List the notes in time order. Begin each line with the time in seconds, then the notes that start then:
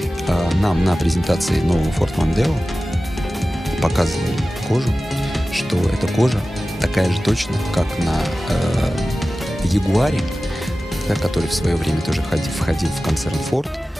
Already playing: D#3 G4 G5
0.03 D#2 G3 A#3 G4, kick, closed hi-hat
0.15 closed hi-hat
0.27 D#1 G3 A#3 D#4 G4 A#4 A#5, closed hi-hat
0.39 D#1, closed hi-hat
0.51 D#2, kick, snare, clap, closed hi-hat
0.64 closed hi-hat
0.75 D#1 G3 A#3 D#4 G4 G#4 G#5
0.88 closed hi-hat
1.00 D#2 G4 G5, kick, closed hi-hat
1.12 kick, closed hi-hat
1.24 D#1 G3 A#3 D#4 G4, closed hi-hat
1.36 closed hi-hat
1.48 D#2 G4 G5, kick, snare, clap, closed hi-hat
1.60 closed hi-hat
1.72 D#1 G3 A#3 D#4 F4 C5 F5, closed hi-hat
1.84 D#1, closed hi-hat
1.97 F2 F3 G#3 C4 G#4, kick, closed hi-hat
2.09 closed hi-hat
2.20 F1 G#3 C4 F4 G#4, closed hi-hat
2.33 F1, closed hi-hat
2.45 F2, kick, snare, clap, closed hi-hat
2.57 kick, closed hi-hat
2.69 F1 G#3 C4 F4 G#4, clap, closed hi-hat
2.81 closed hi-hat
2.93 F2, kick, closed hi-hat
3.05 closed hi-hat
3.17 F1 G#3 C4 F4 G#4, snare, closed hi-hat
3.30 closed hi-hat
3.42 F2, kick, snare, closed hi-hat
3.53 G#3 C4 F4 G#4, snare, closed hi-hat
3.65 F1 G#3 C#4 F4 G#4 G#5, snare, closed hi-hat
3.78 F1, snare, closed hi-hat
3.90 C#2 F3 G#3 C#4 G#4 A#4 A#5, kick, closed hi-hat, crash, tambourine
4.02 closed hi-hat, tambourine
4.14 C#3 G#3 C#4 F4 G#4, closed hi-hat, tambourine
4.26 C#3, closed hi-hat, tambourine
4.38 C#2 G#4 G#5, kick, snare, clap, closed hi-hat, tambourine
4.51 closed hi-hat, tambourine
4.62 C#3 G#3 C#4 F4 G#4, closed hi-hat, tambourine
4.75 closed hi-hat, tambourine
4.87 C#2 G#4 G#5, kick, closed hi-hat, tambourine
4.99 closed hi-hat
5.11 C#3 G#3 C#4 F4 G#4, closed hi-hat, tambourine
5.23 closed hi-hat, tambourine
5.35 C#2, kick, snare, clap, closed hi-hat, tambourine
5.47 closed hi-hat
5.59 C#3 G#3 C#4 F4 C#5 F5, closed hi-hat, tambourine
5.72 C#3, closed hi-hat, tambourine
5.84 G#1 D#3 C4 D#4 D#5, kick, closed hi-hat, tambourine
5.96 closed hi-hat, tambourine
6.08 G#2 G#3 C4 D#4 G#4, closed hi-hat, tambourine
6.20 G#2, closed hi-hat, tambourine
6.32 G#1, kick, snare, clap, closed hi-hat, tambourine
6.44 closed hi-hat, tambourine
6.56 G#2 G#3 C4 D#4 G4 G#4 G5, closed hi-hat, tambourine
6.68 closed hi-hat, tambourine
6.80 G#1 G#4 G#5, kick, closed hi-hat, tambourine
6.93 closed hi-hat
7.04 G#2 G#3 C4 D#4 G#4, closed hi-hat, tambourine
7.17 closed hi-hat, tambourine
7.29 G#1, kick, snare, clap, closed hi-hat, tambourine
7.41 closed hi-hat
7.53 G#2 G#3 C4 D#4 G#4 C5 G#5, closed hi-hat, tambourine
7.65 G#2, closed hi-hat, tambourine
7.77 D#2 G3 A#3 G4 G5, kick, closed hi-hat, tambourine
7.89 closed hi-hat, tambourine
8.01 D#1 G3 A#3 D#4 F4 G4 F5, closed hi-hat, tambourine
8.13 D#1, closed hi-hat, tambourine
8.26 D#2, kick, snare, clap, closed hi-hat, tambourine
8.38 closed hi-hat, tambourine
8.49 D#1 G3 A#3 D#4 G4, closed hi-hat, tambourine
8.62 closed hi-hat, tambourine
8.74 D#2 G4 G5, kick, closed hi-hat, tambourine
8.86 closed hi-hat
8.98 D#1 G3 A#3 D#4 G4 A#4 A#5, closed hi-hat, tambourine
9.10 closed hi-hat, tambourine
9.22 D#2, kick, snare, clap, closed hi-hat, tambourine
9.34 closed hi-hat
9.46 D#1 G3 A#3 D#4 C5, closed hi-hat, tambourine
9.59 D#1, closed hi-hat, tambourine
9.71 F2 F3 G#3 C4 G#4 G#5, kick, closed hi-hat, tambourine
9.83 closed hi-hat, tambourine
9.95 F1 G#3 C4 F4 G#4 C5 C6, closed hi-hat, tambourine
10.07 F1, closed hi-hat, tambourine
10.19 F2, kick, snare, clap, closed hi-hat, tambourine
10.31 closed hi-hat, tambourine
10.43 F1 G#3 C4 F4 G#4, closed hi-hat, tambourine
10.55 closed hi-hat, tambourine
10.67 F2 C5 C6, kick, closed hi-hat, tambourine
10.80 closed hi-hat
10.91 F1 G#3 C4 F4 G#4, snare, closed hi-hat, tambourine
11.04 closed hi-hat, tambourine
11.16 F2, kick, snare, clap, closed hi-hat, tambourine
11.28 G#3 C4 F4 G#4, closed hi-hat
11.40 F1 G#3 C#4 F4 G#4 G#5, closed hi-hat, tambourine
11.52 F1, closed hi-hat, tambourine
11.64 C#2 C#4 G4 G#4 G5, kick, closed hi-hat, tambourine
11.76 closed hi-hat, tambourine
11.88 C#3 G#3 C#4 F4 G#4 F5, closed hi-hat, tambourine
12.00 C#3, closed hi-hat, tambourine
12.13 C#2, kick, snare, clap, closed hi-hat, tambourine
12.25 closed hi-hat, tambourine
12.36 C#3 G#3 C#4 F4 G#4, closed hi-hat, tambourine
12.49 closed hi-hat, tambourine
12.61 C#2 G4 G5, kick, closed hi-hat, tambourine
12.73 closed hi-hat
12.85 C#3 G#3 C#4 F4 G#4 G#5, closed hi-hat, tambourine
12.97 closed hi-hat, tambourine
13.09 C#2, kick, snare, clap, closed hi-hat, tambourine
13.22 closed hi-hat
13.33 C#3 G#3 C#4 F4 C#5, closed hi-hat, tambourine
13.46 C#3, closed hi-hat, tambourine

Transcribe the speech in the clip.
А, нам на презентации нового Ford Mondeo показывали кожу, что эта кожа такая же точно, как на э, да, который в свое время тоже ходи- входил в концерн Ford,